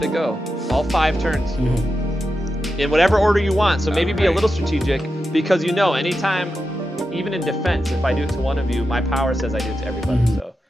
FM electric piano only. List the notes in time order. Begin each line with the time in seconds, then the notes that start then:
Already playing: D5
0.03 G3 C4 D#4 F4 A4
0.12 A#4
0.70 G3 C4 D#4 F4 A#4
1.13 G3 C4 D#4 F4 A4
1.23 A#4
3.07 G3 D4 D#4 F4 A#4
4.17 G3 D4 D#4 F4 G4
4.61 G3 D4 D#4 F4 A#4
6.13 C4 A4
6.36 D4 A#4
6.56 D#4 C5
6.80 F4 D5
6.98 G3 C4 D4 D#4 A#4
7.65 G3 C4 D4 D#4 G4
8.08 G3 C4 D4 D#4 A#4